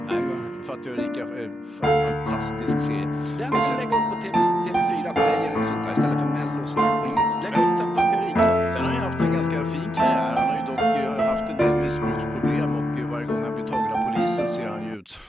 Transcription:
0.00 1.79 G2 medium
0.00 0.50 D3 soft
0.00 0.93 A#3 soft
0.00 1.86 A#4 medium
0.00 1.84 F5 medium
0.11 1.80 F4 soft
0.97 1.81 D4 soft
1.83 5.12 D2 medium
1.83 3.49 A4 medium
1.83 3.53 F5 medium
2.26 3.89 A2 soft
2.68 4.30 D3 soft
3.52 5.12 A3 soft
3.52 5.14 F5 medium
3.52 3.94 C6 medium
3.92 4.36 A#5 medium
4.34 5.94 F3 soft
4.34 4.73 A5 medium
4.74 5.13 G5 medium
5.16 8.34 A1 medium
5.16 6.74 A4 medium
5.16 6.74 F5 medium
5.55 7.13 A2 soft
5.97 7.54 D3 soft
6.76 8.33 A3 soft
6.76 8.34 F5 medium
6.76 7.15 C6 medium
7.17 7.58 A#5 medium
7.55 8.35 F3 medium
7.55 7.98 A5 medium
7.98 8.39 G5 medium
8.35 11.54 F2 medium
8.35 9.95 A4 medium
8.35 9.98 E5 medium
8.79 10.34 C3 soft
9.20 10.74 E3 medium
9.97 11.56 C4 soft
9.97 11.17 E5 medium
9.97 10.39 A5 medium
10.36 10.78 G5 medium
10.78 11.58 A3 soft
10.78 11.19 F5 medium
11.19 11.61 E5 medium
11.59 14.94 D2 medium
11.59 14.55 F4 soft
11.59 14.37 D5 medium
12.02 13.68 A2 soft
12.43 14.12 D3 soft
13.28 14.94 A3 soft
13.73 13.93 A5 medium
13.94 14.15 G5 medium
14.15 14.94 F3 soft
14.15 14.36 F5 medium
14.38 14.94 D5 soft

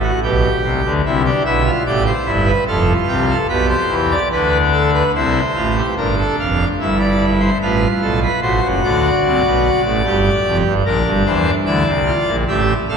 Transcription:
0.00 0.11 A1 medium
0.00 0.11 A2 medium
0.00 0.20 F#4 medium
0.23 0.48 B1 medium
0.23 0.48 B2 medium
0.23 0.93 G4 medium
0.63 0.81 C2 medium
0.63 0.81 C3 medium
0.84 1.02 D2 medium
0.84 1.02 D3 medium
1.05 1.30 C2 medium
1.05 1.30 C3 medium
1.05 1.22 E4 medium
1.25 1.43 D4 medium
1.25 1.42 G4 medium
1.45 1.70 B1 medium
1.45 1.70 B2 medium
1.45 1.63 E4 medium
1.45 1.70 E5 medium
1.66 1.83 F4 medium
1.86 2.11 A1 medium
1.86 2.11 A2 medium
1.86 2.11 G4 medium
1.86 2.03 D5 medium
2.06 2.31 C5 medium
2.26 2.52 G1 medium
2.26 2.51 G2 medium
2.26 2.51 E4 medium
2.47 2.64 B4 medium
2.68 2.93 F1 medium
2.68 2.93 F2 medium
2.68 3.38 F4 medium
2.68 2.93 A4 medium
3.08 3.33 C2 medium
3.08 3.33 C3 medium
3.08 3.25 G4 medium
3.30 3.47 A4 medium
3.49 3.74 B1 medium
3.49 3.74 B2 medium
3.49 4.20 G4 medium
3.49 3.66 B4 medium
3.69 3.95 C5 medium
3.89 4.15 E2 medium
3.89 4.15 E3 medium
4.10 4.28 D5 medium
4.32 5.03 D2 medium
4.32 5.03 D3 medium
4.32 5.03 D4 medium
4.32 4.57 B4 medium
4.73 4.91 A4 medium
4.94 5.11 B4 medium
5.15 5.41 C2 medium
5.15 5.41 C3 medium
5.15 5.40 E4 medium
5.15 5.86 C5 medium
5.55 5.81 A1 medium
5.55 5.81 A2 medium
5.55 5.73 F4 medium
5.76 5.94 G4 medium
5.97 6.23 G1 medium
5.97 6.23 G2 medium
5.97 6.68 D4 medium
5.97 6.15 A#4 medium
6.18 6.36 A4 medium
6.39 6.64 F1 medium
6.39 6.64 F2 medium
6.39 6.65 F5 medium
6.80 7.50 G1 medium
6.80 7.50 G2 medium
6.80 7.50 E4 medium
6.80 6.97 E5 medium
7.00 7.25 D5 medium
7.40 7.58 C5 medium
7.61 7.87 A1 medium
7.61 7.87 A2 medium
7.61 8.32 F4 medium
7.61 7.87 B4 medium
8.02 8.27 B1 medium
8.02 8.27 B2 medium
8.02 8.19 A4 medium
8.22 8.40 B4 medium
8.42 8.60 A1 medium
8.42 8.60 A2 medium
8.42 9.82 F#4 medium
8.42 8.68 C5 medium
8.63 8.80 F#1 medium
8.63 8.80 F#2 medium
8.84 9.09 D2 medium
8.84 9.09 D3 medium
8.84 10.57 D5 medium
9.25 9.42 C2 medium
9.25 9.42 C3 medium
9.44 9.69 B1 medium
9.44 9.69 B2 medium
9.85 10.02 A1 medium
9.85 10.02 A2 medium
10.04 10.29 G1 medium
10.04 10.29 G2 medium
10.04 10.73 G4 medium
10.46 10.63 F1 medium
10.46 10.63 F2 medium
10.65 10.82 G1 medium
10.65 10.82 G2 medium
10.85 11.03 A#1 medium
10.85 11.02 A#2 medium
10.85 11.54 D4 medium
10.85 11.10 A#4 medium
11.06 11.23 G1 medium
11.06 11.23 G2 medium
11.26 11.51 E2 medium
11.26 11.50 E3 medium
11.26 11.51 C5 medium
11.66 11.83 D2 medium
11.66 11.83 D3 medium
11.66 11.91 E4 medium
11.66 12.36 D5 medium
11.86 12.11 C2 medium
11.86 12.11 C3 medium
12.06 12.31 F4 medium
12.27 12.45 A#1 medium
12.27 12.44 A#2 medium
12.48 12.73 A1 medium
12.48 12.73 A2 medium
12.48 12.73 G4 medium
12.48 12.73 E5 medium
12.89 12.96 G1 medium
12.89 12.96 G2 medium
12.89 12.96 A4 medium
12.89 12.96 F5 medium

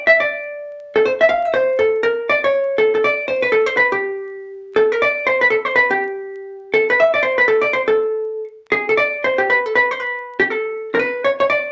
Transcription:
0.07 0.21 E5 medium
0.20 0.96 D5 medium
0.96 1.05 A4 medium
1.05 1.10 C5 medium
1.21 1.29 E5 medium
1.29 1.45 F5 medium
1.45 1.54 E5 medium
1.54 1.79 C5 medium
1.79 2.03 A4 medium
2.03 2.28 A#4 medium
2.29 2.44 D5 medium
2.44 2.76 C#5 medium
2.78 2.93 A4 medium
2.95 3.03 A4 medium
3.04 3.27 D5 medium
3.28 3.42 C5 medium
3.42 3.52 B4 medium
3.52 3.66 A4 medium
3.66 3.76 C5 medium
3.77 3.92 B4 medium
3.92 4.78 G4 medium
4.76 4.92 A4 medium
4.92 5.01 A#4 medium
5.02 5.27 D5 medium
5.26 5.41 C5 medium
5.41 5.45 B4 medium
5.50 5.55 A4 medium
5.65 5.75 C5 medium
5.76 5.89 B4 medium
5.91 6.77 G4 medium
6.74 6.89 A4 medium
6.90 7.00 B4 medium
7.00 7.13 E5 medium
7.14 7.23 D5 medium
7.23 7.37 C5 medium
7.38 7.47 B4 medium
7.48 7.62 A4 medium
7.62 7.73 D5 medium
7.73 7.78 C5 medium
7.88 8.44 A4 medium
8.72 8.88 G#4 medium
8.89 8.93 A4 medium
8.97 9.23 D5 medium
9.24 9.39 C5 medium
9.38 9.48 G4 medium
9.50 9.66 B4 medium
9.66 9.74 A4 medium
9.75 9.91 B4 medium
9.91 10.00 C5 medium
10.00 10.39 B4 medium
10.39 10.44 G4 medium
10.50 10.89 A4 medium
10.95 10.99 A#4 medium
10.99 11.24 B4 medium
11.24 11.29 C#5 medium
11.40 11.44 C#5 medium
11.50 11.72 D5 medium

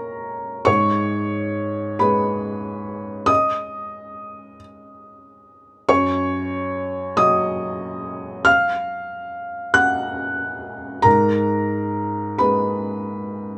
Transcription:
0.00 0.68 F#3 soft
0.00 0.62 A#4 medium
0.00 0.67 C#5 medium
0.00 0.66 A#5 medium
0.00 0.65 C#6 medium
0.65 3.25 G#2 medium
0.65 1.95 C#5 medium
0.65 1.98 C#6 loud
1.99 5.90 G#3 medium
1.99 3.26 B4 medium
1.99 3.29 B5 medium
3.26 4.55 D#5 medium
3.26 4.59 D#6 loud
5.89 8.42 F#2 medium
5.89 7.13 C#5 medium
5.89 7.17 C#6 loud
7.17 11.05 F#3 medium
7.17 8.42 D#5 medium
7.17 8.46 D#6 loud
8.45 9.71 F5 medium
8.45 9.74 F6 loud
9.74 11.01 F#5 medium
9.74 11.05 F#6 loud
11.02 13.57 G#2 medium
11.02 12.35 A#4 medium
11.02 12.39 A#5 loud
12.39 13.57 G#3 soft
12.39 13.57 B4 medium
12.39 13.57 B5 medium

